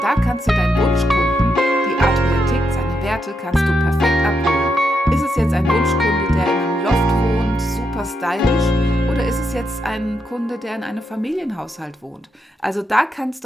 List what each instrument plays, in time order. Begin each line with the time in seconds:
Already playing: clean electric guitar C#5
0.17 fingered electric bass A#1
0.47 fingered electric bass A#1, clean electric guitar D#5
0.75 grand piano C#4 F4 G#4
0.80 grand piano C#5
1.10 clean electric guitar C#5
1.39 fingered electric bass A#1
1.55 grand piano C#4 F4 G#4 C5, clean electric guitar C5
1.98 fingered electric bass F1, grand piano C#4 F4 G#4, clean electric guitar A#4
2.03 grand piano C5
2.32 clean electric guitar G#4
3.53 fingered electric bass D#2, clean electric guitar G4
4.00 grand piano C#4 F4 G4 A#4, clean electric guitar A#4
4.44 grand piano C#4 F4 G4 A#4, clean electric guitar C#5
4.77 clean electric guitar C#5
5.07 fingered electric bass D#2
5.37 fingered electric bass D#2
5.65 grand piano C#4 F4 G4
5.69 grand piano A#4, clean electric guitar C5
6.00 clean electric guitar A#4
6.29 fingered electric bass D#2
6.45 grand piano C#4 F4 G4 A#4
6.87 fingered electric bass A#1, grand piano C#4 F4 G4
6.93 grand piano A#4
8.39 grand piano C#4 F4
8.44 fingered electric bass A#1, grand piano G#4 C5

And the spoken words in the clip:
da kannst du deinen Wunschkunden, die Art, wie er tickt, seine Werte, kannst du perfekt abholen. Ist es jetzt ein Wunschkunde, der in einem Loft wohnt, super stylisch, oder ist es jetzt ein Kunde, der in einem Familienhaushalt wohnt? Also da kannst